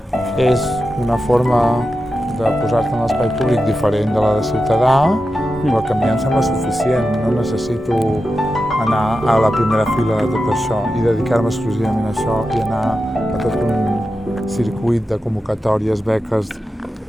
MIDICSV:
0, 0, Header, 1, 2, 480
1, 0, Start_track
1, 0, Key_signature, 1, "major"
1, 0, Tempo, 328587
1, 215, Time_signature, 3, 2, 24, 8
1, 4539, Tempo, 320684
1, 12219, Tempo, 326619
1, 16539, Tempo, 334635
1, 19899, Tempo, 378310
1, 21635, End_track
2, 0, Start_track
2, 0, Title_t, "Grand piano"
2, 0, Program_c, 0, 0
2, 193, Note_on_c, 0, 76, 61
2, 206, Note_on_c, 0, 43, 42
2, 437, Note_on_c, 0, 74, 40
2, 442, Note_off_c, 0, 76, 0
2, 467, Control_c, 0, 64, 127
2, 676, Note_off_c, 0, 43, 0
2, 678, Note_on_c, 0, 76, 58
2, 687, Note_off_c, 0, 74, 0
2, 695, Note_on_c, 0, 50, 30
2, 702, Note_on_c, 0, 59, 31
2, 709, Control_c, 0, 64, 0
2, 713, Note_on_c, 0, 67, 39
2, 919, Note_on_c, 0, 78, 54
2, 932, Note_off_c, 0, 76, 0
2, 1177, Note_off_c, 0, 78, 0
2, 1185, Note_on_c, 0, 79, 60
2, 1610, Note_off_c, 0, 50, 0
2, 1613, Note_off_c, 0, 59, 0
2, 1619, Note_off_c, 0, 67, 0
2, 1643, Note_on_c, 0, 81, 50
2, 1659, Note_on_c, 0, 38, 38
2, 1667, Note_off_c, 0, 79, 0
2, 1954, Control_c, 0, 64, 127
2, 2124, Note_on_c, 0, 83, 61
2, 2130, Note_off_c, 0, 38, 0
2, 2136, Note_off_c, 0, 81, 0
2, 2136, Note_on_c, 0, 50, 30
2, 2147, Note_on_c, 0, 62, 34
2, 2149, Note_on_c, 0, 66, 37
2, 2378, Note_off_c, 0, 83, 0
2, 2378, Note_on_c, 0, 81, 61
2, 2628, Note_off_c, 0, 81, 0
2, 2637, Note_on_c, 0, 78, 60
2, 2656, Control_c, 0, 64, 0
2, 3044, Note_off_c, 0, 50, 0
2, 3049, Note_off_c, 0, 62, 0
2, 3050, Note_off_c, 0, 66, 0
2, 3089, Note_on_c, 0, 79, 57
2, 3106, Note_on_c, 0, 31, 43
2, 3110, Note_off_c, 0, 78, 0
2, 3356, Control_c, 0, 64, 127
2, 3562, Note_off_c, 0, 31, 0
2, 3567, Note_off_c, 0, 79, 0
2, 3587, Note_on_c, 0, 76, 64
2, 3590, Control_c, 0, 64, 0
2, 3595, Note_on_c, 0, 50, 35
2, 3605, Note_on_c, 0, 62, 36
2, 3607, Note_on_c, 0, 71, 37
2, 3810, Note_on_c, 0, 78, 53
2, 3823, Note_off_c, 0, 76, 0
2, 4060, Note_off_c, 0, 78, 0
2, 4069, Note_on_c, 0, 79, 63
2, 4288, Note_on_c, 0, 78, 58
2, 4309, Note_off_c, 0, 79, 0
2, 4490, Note_off_c, 0, 50, 0
2, 4495, Note_off_c, 0, 62, 0
2, 4496, Note_off_c, 0, 71, 0
2, 4522, Note_on_c, 0, 76, 62
2, 4530, Note_on_c, 0, 38, 43
2, 4531, Note_off_c, 0, 78, 0
2, 4782, Control_c, 0, 64, 127
2, 4999, Note_off_c, 0, 38, 0
2, 5010, Note_off_c, 0, 76, 0
2, 5017, Note_on_c, 0, 74, 60
2, 5022, Note_on_c, 0, 50, 33
2, 5028, Note_on_c, 0, 62, 37
2, 5037, Note_on_c, 0, 71, 39
2, 5039, Control_c, 0, 64, 0
2, 5235, Note_on_c, 0, 76, 57
2, 5262, Note_off_c, 0, 74, 0
2, 5494, Note_off_c, 0, 76, 0
2, 5509, Note_on_c, 0, 74, 59
2, 5924, Note_off_c, 0, 50, 0
2, 5927, Note_off_c, 0, 62, 0
2, 5931, Note_off_c, 0, 71, 0
2, 5981, Note_on_c, 0, 78, 58
2, 5983, Note_off_c, 0, 74, 0
2, 5994, Note_on_c, 0, 35, 42
2, 6206, Note_on_c, 0, 76, 53
2, 6214, Note_off_c, 0, 78, 0
2, 6215, Control_c, 0, 64, 127
2, 6447, Note_off_c, 0, 35, 0
2, 6467, Note_on_c, 0, 62, 36
2, 6469, Note_on_c, 0, 50, 38
2, 6475, Note_on_c, 0, 66, 42
2, 6693, Note_on_c, 0, 78, 65
2, 6697, Note_off_c, 0, 76, 0
2, 6946, Note_off_c, 0, 78, 0
2, 6946, Note_on_c, 0, 79, 72
2, 6971, Control_c, 0, 64, 0
2, 7182, Note_on_c, 0, 81, 66
2, 7190, Note_off_c, 0, 79, 0
2, 7373, Note_off_c, 0, 50, 0
2, 7373, Note_off_c, 0, 62, 0
2, 7376, Note_off_c, 0, 66, 0
2, 7421, Note_off_c, 0, 81, 0
2, 7432, Note_on_c, 0, 83, 62
2, 7433, Note_on_c, 0, 42, 47
2, 7685, Control_c, 0, 64, 127
2, 7889, Note_off_c, 0, 42, 0
2, 7893, Note_on_c, 0, 81, 65
2, 7903, Note_off_c, 0, 83, 0
2, 7909, Note_on_c, 0, 50, 40
2, 7913, Note_on_c, 0, 62, 38
2, 7927, Note_on_c, 0, 66, 43
2, 8388, Note_off_c, 0, 81, 0
2, 8388, Note_on_c, 0, 79, 72
2, 8403, Control_c, 0, 64, 0
2, 8633, Note_off_c, 0, 79, 0
2, 8645, Note_on_c, 0, 78, 68
2, 8816, Note_off_c, 0, 50, 0
2, 8818, Note_off_c, 0, 62, 0
2, 8825, Note_off_c, 0, 66, 0
2, 8876, Note_off_c, 0, 78, 0
2, 8900, Note_on_c, 0, 76, 66
2, 8911, Note_on_c, 0, 36, 52
2, 9115, Control_c, 0, 64, 127
2, 9337, Note_on_c, 0, 79, 73
2, 9351, Note_off_c, 0, 36, 0
2, 9355, Note_on_c, 0, 52, 42
2, 9357, Note_on_c, 0, 60, 39
2, 9359, Note_off_c, 0, 76, 0
2, 9367, Note_on_c, 0, 69, 50
2, 9825, Note_on_c, 0, 78, 67
2, 9826, Note_off_c, 0, 79, 0
2, 9847, Control_c, 0, 64, 0
2, 10065, Note_on_c, 0, 76, 67
2, 10071, Note_off_c, 0, 78, 0
2, 10256, Note_off_c, 0, 52, 0
2, 10257, Note_off_c, 0, 60, 0
2, 10262, Note_off_c, 0, 69, 0
2, 10294, Note_on_c, 0, 74, 74
2, 10306, Note_off_c, 0, 76, 0
2, 10317, Note_on_c, 0, 38, 49
2, 10607, Control_c, 0, 64, 127
2, 10764, Note_on_c, 0, 54, 43
2, 10771, Note_off_c, 0, 38, 0
2, 10778, Note_on_c, 0, 60, 44
2, 10785, Note_on_c, 0, 69, 46
2, 11283, Control_c, 0, 64, 0
2, 11677, Note_off_c, 0, 54, 0
2, 11684, Note_off_c, 0, 60, 0
2, 11687, Note_off_c, 0, 69, 0
2, 11724, Note_on_c, 0, 79, 74
2, 11737, Note_off_c, 0, 74, 0
2, 11737, Note_on_c, 0, 31, 54
2, 11989, Control_c, 0, 64, 127
2, 12201, Note_off_c, 0, 31, 0
2, 12220, Note_on_c, 0, 50, 47
2, 12234, Note_on_c, 0, 67, 49
2, 12235, Note_on_c, 0, 59, 42
2, 12429, Note_on_c, 0, 81, 76
2, 12448, Note_off_c, 0, 79, 0
2, 12680, Note_on_c, 0, 83, 83
2, 12686, Note_off_c, 0, 81, 0
2, 12713, Control_c, 0, 64, 0
2, 12905, Note_on_c, 0, 84, 75
2, 12934, Note_off_c, 0, 83, 0
2, 13123, Note_off_c, 0, 50, 0
2, 13130, Note_off_c, 0, 59, 0
2, 13130, Note_off_c, 0, 67, 0
2, 13143, Note_on_c, 0, 86, 82
2, 13157, Note_on_c, 0, 38, 51
2, 13162, Note_off_c, 0, 84, 0
2, 13433, Control_c, 0, 64, 127
2, 13637, Note_off_c, 0, 38, 0
2, 13651, Note_on_c, 0, 50, 45
2, 13663, Note_on_c, 0, 59, 41
2, 13669, Note_on_c, 0, 67, 46
2, 13878, Note_on_c, 0, 83, 76
2, 13887, Note_off_c, 0, 86, 0
2, 14122, Note_on_c, 0, 88, 84
2, 14134, Note_off_c, 0, 83, 0
2, 14162, Control_c, 0, 64, 0
2, 14369, Note_on_c, 0, 86, 70
2, 14372, Note_off_c, 0, 88, 0
2, 14551, Note_off_c, 0, 50, 0
2, 14557, Note_off_c, 0, 59, 0
2, 14560, Note_off_c, 0, 67, 0
2, 14605, Note_on_c, 0, 84, 70
2, 14609, Note_off_c, 0, 86, 0
2, 14618, Note_on_c, 0, 33, 52
2, 14896, Control_c, 0, 64, 127
2, 15072, Note_off_c, 0, 33, 0
2, 15106, Note_on_c, 0, 48, 40
2, 15109, Note_on_c, 0, 60, 43
2, 15117, Note_on_c, 0, 66, 47
2, 15322, Note_off_c, 0, 84, 0
2, 15324, Note_on_c, 0, 83, 73
2, 15563, Note_on_c, 0, 81, 74
2, 15573, Note_off_c, 0, 83, 0
2, 15598, Control_c, 0, 64, 0
2, 16010, Note_off_c, 0, 48, 0
2, 16011, Note_off_c, 0, 60, 0
2, 16015, Note_off_c, 0, 66, 0
2, 16025, Note_off_c, 0, 81, 0
2, 16047, Note_on_c, 0, 81, 60
2, 16061, Note_on_c, 0, 33, 47
2, 16313, Control_c, 0, 64, 127
2, 16527, Note_off_c, 0, 33, 0
2, 16546, Note_on_c, 0, 48, 40
2, 16546, Note_on_c, 0, 60, 39
2, 16556, Note_on_c, 0, 66, 43
2, 17040, Control_c, 0, 64, 0
2, 17263, Note_off_c, 0, 81, 0
2, 17444, Note_off_c, 0, 60, 0
2, 17445, Note_off_c, 0, 48, 0
2, 17449, Note_off_c, 0, 66, 0
2, 17492, Note_on_c, 0, 79, 65
2, 17507, Note_on_c, 0, 35, 45
2, 17804, Control_c, 0, 64, 127
2, 17956, Note_on_c, 0, 81, 66
2, 17962, Note_off_c, 0, 35, 0
2, 17968, Note_on_c, 0, 50, 36
2, 17969, Note_off_c, 0, 79, 0
2, 17977, Note_on_c, 0, 59, 36
2, 17982, Note_on_c, 0, 67, 39
2, 18435, Note_on_c, 0, 79, 69
2, 18455, Note_off_c, 0, 81, 0
2, 18484, Control_c, 0, 64, 0
2, 18669, Note_on_c, 0, 74, 56
2, 18688, Note_off_c, 0, 79, 0
2, 18872, Note_off_c, 0, 50, 0
2, 18877, Note_off_c, 0, 59, 0
2, 18879, Note_off_c, 0, 67, 0
2, 18908, Note_on_c, 0, 78, 58
2, 18916, Note_off_c, 0, 74, 0
2, 18924, Note_on_c, 0, 36, 42
2, 19212, Control_c, 0, 64, 127
2, 19375, Note_on_c, 0, 76, 53
2, 19381, Note_off_c, 0, 36, 0
2, 19388, Note_off_c, 0, 78, 0
2, 19390, Note_on_c, 0, 52, 34
2, 19399, Note_on_c, 0, 57, 34
2, 19399, Note_on_c, 0, 69, 35
2, 19845, Note_off_c, 0, 52, 0
2, 19850, Note_off_c, 0, 57, 0
2, 19850, Note_off_c, 0, 69, 0
2, 19873, Note_on_c, 0, 74, 60
2, 19889, Note_off_c, 0, 76, 0
2, 19901, Note_on_c, 0, 60, 34
2, 19903, Note_on_c, 0, 38, 43
2, 19903, Note_on_c, 0, 54, 35
2, 19906, Note_on_c, 0, 69, 34
2, 19916, Control_c, 0, 64, 0
2, 20116, Note_on_c, 0, 78, 53
2, 20118, Note_off_c, 0, 74, 0
2, 20139, Control_c, 0, 64, 127
2, 20313, Note_off_c, 0, 60, 0
2, 20314, Note_off_c, 0, 54, 0
2, 20316, Note_off_c, 0, 69, 0
2, 20338, Note_on_c, 0, 79, 54
2, 20347, Note_off_c, 0, 38, 0
2, 20352, Note_off_c, 0, 78, 0
2, 20352, Note_on_c, 0, 43, 38
2, 20376, Control_c, 0, 64, 0
2, 20631, Control_c, 0, 64, 127
2, 20817, Note_off_c, 0, 43, 0
2, 20840, Note_on_c, 0, 55, 35
2, 20843, Note_on_c, 0, 59, 33
2, 20847, Note_on_c, 0, 67, 37
2, 21343, Control_c, 0, 64, 0
2, 21635, Note_off_c, 0, 55, 0
2, 21635, Note_off_c, 0, 59, 0
2, 21635, Note_off_c, 0, 67, 0
2, 21635, Note_off_c, 0, 79, 0
2, 21635, End_track
0, 0, End_of_file